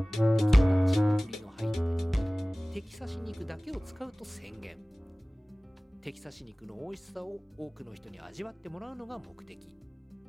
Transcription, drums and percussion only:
0.13 closed hi-hat medium
0.39 closed hi-hat medium
0.53 kick loud
0.53 cross-stick loud
0.53 closed hi-hat loud
0.93 closed hi-hat medium
1.19 closed hi-hat soft
1.33 closed hi-hat medium
1.58 closed hi-hat soft
1.74 closed hi-hat medium
1.99 closed hi-hat soft
2.13 kick loud
2.13 cross-stick loud
2.13 closed hi-hat loud
2.38 closed hi-hat soft
2.54 open hi-hat soft
2.93 closed hi-hat medium
3.34 closed hi-hat medium
3.59 closed hi-hat medium
3.73 kick loud
3.73 cross-stick loud
3.73 closed hi-hat medium
4.14 closed hi-hat medium
4.39 closed hi-hat soft
4.53 closed hi-hat medium
4.79 closed hi-hat soft
4.94 closed hi-hat medium
5.19 closed hi-hat soft

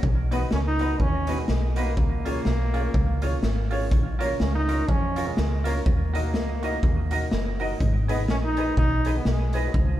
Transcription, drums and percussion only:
0.03 kick loud
0.32 closed hi-hat medium
0.51 snare loud
0.79 closed hi-hat medium
1.00 kick loud
1.27 closed hi-hat loud
1.48 snare loud
1.76 closed hi-hat medium
1.97 kick loud
2.26 closed hi-hat loud
2.45 snare loud
2.74 closed hi-hat medium
2.94 kick loud
3.22 closed hi-hat medium
3.43 snare loud
3.71 open hi-hat medium
3.91 kick loud
3.91 hi-hat pedal medium
4.21 closed hi-hat loud
4.40 snare loud
4.69 closed hi-hat medium
4.89 kick loud
5.16 closed hi-hat loud
5.37 snare loud
5.65 closed hi-hat loud
5.86 kick loud
6.15 closed hi-hat loud
6.34 snare loud
6.63 closed hi-hat medium
6.83 kick loud
7.11 closed hi-hat medium
7.31 snare loud
7.60 open hi-hat medium
7.80 kick loud
7.80 hi-hat pedal medium
8.09 closed hi-hat loud
8.28 snare loud
8.57 closed hi-hat medium
8.77 kick loud
9.05 closed hi-hat medium
9.25 snare loud
9.53 closed hi-hat medium
9.74 kick loud

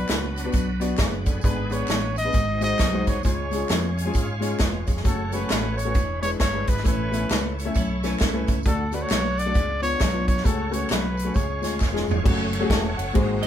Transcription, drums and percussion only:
0.08 snare loud
0.08 clap medium
0.08 closed hi-hat medium
0.08 tambourine medium
0.36 closed hi-hat medium
0.36 tambourine soft
0.52 kick medium
0.52 closed hi-hat medium
0.52 tambourine medium
0.81 closed hi-hat medium
0.81 tambourine medium
0.98 kick medium
0.98 snare loud
0.98 clap medium
0.98 closed hi-hat medium
0.98 tambourine medium
1.26 kick medium
1.26 closed hi-hat medium
1.26 tambourine soft
1.41 kick loud
1.41 closed hi-hat medium
1.41 tambourine medium
1.70 closed hi-hat medium
1.70 tambourine soft
1.88 snare loud
1.88 clap medium
1.88 closed hi-hat medium
1.88 tambourine medium
2.16 closed hi-hat medium
2.16 tambourine soft
2.33 kick medium
2.33 closed hi-hat medium
2.33 tambourine medium
2.61 closed hi-hat medium
2.61 tambourine medium
2.79 kick medium
2.79 snare loud
2.79 clap medium
2.79 closed hi-hat medium
2.79 tambourine medium
3.07 kick medium
3.07 closed hi-hat medium
3.07 tambourine medium
3.23 kick medium
3.23 closed hi-hat medium
3.23 tambourine medium
3.51 closed hi-hat medium
3.51 tambourine soft
3.69 snare loud
3.69 clap medium
3.69 closed hi-hat medium
3.69 tambourine medium
3.98 closed hi-hat medium
3.98 tambourine soft
4.14 kick medium
4.14 closed hi-hat medium
4.14 tambourine medium
4.42 closed hi-hat medium
4.42 tambourine medium
4.59 kick medium
4.59 snare loud
4.59 clap medium
4.59 closed hi-hat medium
4.59 tambourine medium
4.87 kick medium
4.87 closed hi-hat medium
4.87 tambourine soft
4.97 snare soft
5.04 kick medium
5.04 closed hi-hat medium
5.04 tambourine medium
5.32 closed hi-hat medium
5.32 tambourine soft
5.50 snare loud
5.50 clap medium
5.50 closed hi-hat medium
5.50 tambourine medium
5.78 closed hi-hat medium
5.78 tambourine medium
5.94 kick medium
5.94 closed hi-hat medium
5.94 tambourine medium
6.23 closed hi-hat medium
6.23 tambourine medium
6.40 kick medium
6.40 snare medium
6.40 clap medium
6.40 closed hi-hat medium
6.40 tambourine medium
6.67 kick medium
6.67 closed hi-hat medium
6.67 tambourine soft
6.77 snare soft
6.85 kick medium
6.85 closed hi-hat medium
6.85 tambourine medium
7.12 closed hi-hat medium
7.12 tambourine soft
7.31 snare loud
7.31 clap medium
7.31 closed hi-hat medium
7.31 tambourine medium
7.59 closed hi-hat medium
7.59 tambourine soft
7.74 kick medium
7.74 closed hi-hat medium
7.74 tambourine medium
8.03 snare soft
8.03 closed hi-hat medium
8.03 tambourine medium
8.20 kick medium
8.20 snare loud
8.20 clap medium
8.20 closed hi-hat medium
8.20 tambourine medium
8.47 kick medium
8.47 closed hi-hat medium
8.47 tambourine soft
8.63 kick loud
8.63 closed hi-hat medium
8.63 tambourine medium
8.92 closed hi-hat medium
8.92 tambourine soft
9.10 snare loud
9.10 clap medium
9.10 closed hi-hat medium
9.10 tambourine loud
9.38 closed hi-hat medium
9.38 tambourine soft
9.54 kick medium
9.54 closed hi-hat medium
9.54 tambourine medium
9.83 closed hi-hat medium
9.83 tambourine medium
10.00 kick medium
10.00 snare loud
10.00 clap medium
10.00 closed hi-hat medium
10.00 tambourine loud
10.28 kick medium
10.28 closed hi-hat medium
10.28 tambourine medium
10.37 snare soft
10.44 kick medium
10.44 closed hi-hat medium
10.44 tambourine medium
10.72 closed hi-hat medium
10.72 tambourine soft
10.90 snare loud
10.90 clap medium
10.90 closed hi-hat medium
10.90 tambourine medium
11.17 closed hi-hat medium
11.17 tambourine soft
11.34 kick medium
11.34 closed hi-hat medium
11.34 tambourine medium
11.63 snare soft
11.63 closed hi-hat medium
11.63 tambourine medium
11.80 kick medium
11.80 snare soft
11.80 clap medium
11.80 tambourine medium
11.96 snare medium
12.08 floor tom medium
12.08 tambourine soft
12.26 kick loud
12.26 crash loud
12.53 ride medium
12.70 kick medium
12.70 snare loud
12.70 ride medium
12.99 ride medium
13.15 kick medium
13.15 ride medium
13.43 ride medium

